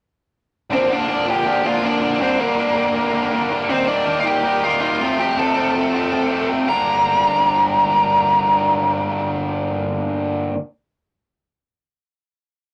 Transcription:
0.70 distorted electric guitar A#2 D3 F3 A#3 D4, lead electric guitar C4
0.75 lead electric guitar C5
0.89 distorted electric guitar A#2 D3 F3 A#3 D4, lead electric guitar D4
0.94 lead electric guitar D5
1.08 distorted electric guitar A#2 D3 F3 A#3 D4
1.26 distorted electric guitar A#2 D3 F3 A#3 D4, lead electric guitar G4 G5
1.45 distorted electric guitar A#2 D3 F3 A#3 D4
1.64 distorted electric guitar A#2 D3 F3 A#3 D4, lead electric guitar F4 F5
1.82 distorted electric guitar A#2 D3 F3 A#3 D4, lead electric guitar D4
1.86 lead electric guitar D5
2.00 distorted electric guitar A#2 D3 F3 A#3 D4
2.20 distorted electric guitar G2 D3 G3 A#3 D4, lead electric guitar C4 C5
2.38 distorted electric guitar G2 D3 G3 A#3 D4, lead electric guitar A#3 A#4
2.57 distorted electric guitar G2 D3 G3 A#3 D4
2.75 distorted electric guitar G2 D3 G3 A#3 D4
2.94 distorted electric guitar G2 D3 G3 A#3 D4
3.12 distorted electric guitar G2 D3 G3 A#3 D4
3.32 distorted electric guitar G2 D3 G3 A#3 D4
3.50 distorted electric guitar G2 D3 G3 A#3 D4
3.67 distorted electric guitar D#3 G3 A#3 D#4, lead electric guitar C4 C5
3.87 distorted electric guitar D#3 G3 A#3 D#4, lead electric guitar D4 D5
4.05 distorted electric guitar D#3 G3 A#3 D#4
4.20 lead electric guitar F5
4.24 distorted electric guitar D#3 G3 A#3 D#4, lead electric guitar G4 G5
4.43 distorted electric guitar D#3 G3 A#3 D#4
4.62 distorted electric guitar D#3 G3 A#3 D#4, lead electric guitar F4 F5
4.81 distorted electric guitar D#3 G3 A#3 D#4, lead electric guitar F4 F5
5.00 distorted electric guitar F2 C3 F3 A3 C4
5.19 distorted electric guitar F2 C3 F3 A3 C4, lead electric guitar G4 G5
5.37 distorted electric guitar F2 C3 F3 A3 C4, lead electric guitar A4 A5
5.55 distorted electric guitar F2 C3 F3 A3 C4
5.74 distorted electric guitar F2 C3 F3 A3 C4
5.92 distorted electric guitar F2 C3 F3 A3 C4
6.11 distorted electric guitar F2 C3 F3 A3 C4
6.30 distorted electric guitar F2 C3 F3 A3 C4
6.49 distorted electric guitar F2 C3 F3 A3 C4
6.68 distorted electric guitar G2 D3 G3 A#3 D4, lead electric guitar A#5

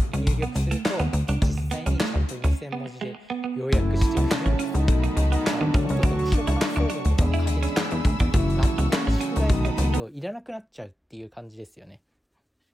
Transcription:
0.13 analog synth bass C#2, clean electric guitar C#4, closed hi-hat
0.27 analog synth bass B1, kick, closed hi-hat
0.42 clean electric guitar B3, closed hi-hat
0.55 analog synth bass C#2, muted clean electric guitar stroke, closed hi-hat
0.71 clean electric guitar A3, closed hi-hat
0.85 snare, clap
0.99 analog synth bass D#2, clean electric guitar B3, closed hi-hat
1.13 analog synth bass D2, muted clean electric guitar stroke, closed hi-hat
1.28 analog synth bass C#2, clean electric guitar D4, closed hi-hat
1.42 analog synth bass D2, kick, closed hi-hat
1.58 muted clean electric guitar stroke, closed hi-hat
1.71 clean electric guitar B3, closed hi-hat
1.86 analog synth bass C#2, clean electric guitar C#4, closed hi-hat
2.00 clean electric guitar A3, snare, clap
2.15 analog synth bass D2, muted clean electric guitar stroke
2.29 closed hi-hat
2.44 analog synth bass D2, clean electric guitar C#4, closed hi-hat
2.72 clean electric guitar B3
2.86 muted clean electric guitar stroke
3.01 clean electric guitar G#3
3.15 muted clean electric guitar stroke
3.30 clean electric guitar B3
3.44 clean electric guitar B3
3.72 analog synth bass F#1, tine electric piano F#3 A3 C#4 E4 A4, clean electric guitar A3, analog synth lead E4, string section F#4 C#5 E5 A5, kick, closed hi-hat
4.01 muted clean electric guitar stroke, kick, closed hi-hat
4.17 analog synth bass C#2, clean electric guitar B3, closed hi-hat
4.30 analog synth lead C#4, muted clean electric guitar stroke, snare, clap
4.46 analog synth bass A1, clean electric guitar C#4, closed hi-hat
4.59 clean electric guitar C#4, closed hi-hat
4.74 analog synth bass C#2, analog synth lead D#4, closed hi-hat
4.87 analog synth bass B1, tine electric piano F#3 A3 B3 D#4 A4, string section D#5 A5 B5, kick, closed hi-hat
5.03 clean electric guitar D#4, closed hi-hat
5.17 analog synth bass C#2, muted clean electric guitar stroke, closed hi-hat
5.32 clean electric guitar B3, analog synth lead D#4, closed hi-hat
5.46 analog synth lead D4, muted clean electric guitar stroke, snare, clap
5.61 analog synth bass D#2, clean electric guitar B3
5.74 analog synth bass D2, tine electric piano F#3 A3 D4 A4 C#5, clean electric guitar C#4, string section D4 C#6, kick, closed hi-hat
5.89 analog synth bass C#2, analog synth lead C#4, closed hi-hat
6.03 analog synth bass D2, clean electric guitar D4, analog synth lead F#4, kick, closed hi-hat
6.19 closed hi-hat
6.32 analog synth lead D4, muted clean electric guitar stroke, kick, closed hi-hat
6.47 analog synth bass C#2, clean electric guitar E4, closed hi-hat
6.61 muted clean electric guitar stroke, snare, clap
6.76 analog synth bass D2, clean electric guitar D4
6.90 clean electric guitar D4, closed hi-hat
7.05 analog synth bass D2, closed hi-hat
7.17 analog synth bass E2, tine electric piano E3 G#3 B3 D4 G#4, string section G#4 B5 E6, kick, closed hi-hat
7.34 clean electric guitar E4, closed hi-hat
7.47 analog synth bass D2, muted clean electric guitar stroke, closed hi-hat
7.63 clean electric guitar C#4, closed hi-hat
7.76 clean electric guitar B3, snare, clap
7.91 analog synth bass E2, muted clean electric guitar stroke, closed hi-hat
8.05 analog synth bass D2, kick, closed hi-hat
8.20 analog synth bass E2, clean electric guitar D4, kick, closed hi-hat
8.33 analog synth bass F#1, tine electric piano E3 F#3 A3 C#4 F#4, clean electric guitar A3, analog synth lead E4, string section A4 F#5 C#6, kick, closed hi-hat
8.50 closed hi-hat
8.63 muted clean electric guitar stroke, kick, closed hi-hat
8.78 analog synth bass C#2, clean electric guitar B3, closed hi-hat
8.92 analog synth lead C#4, muted clean electric guitar stroke, snare, clap
9.07 analog synth bass A1, clean electric guitar C#4
9.21 clean electric guitar C#4, closed hi-hat
9.36 analog synth bass C#2, analog synth lead D#4, closed hi-hat
9.49 analog synth bass B1, tine electric piano D#3 F#3 A3 B3 F#4, string section F#5 B5 D#6, kick, closed hi-hat
9.65 clean electric guitar D#4, closed hi-hat
9.78 analog synth bass C#2, muted clean electric guitar stroke, closed hi-hat
9.94 clean electric guitar B3, analog synth lead D#4, closed hi-hat

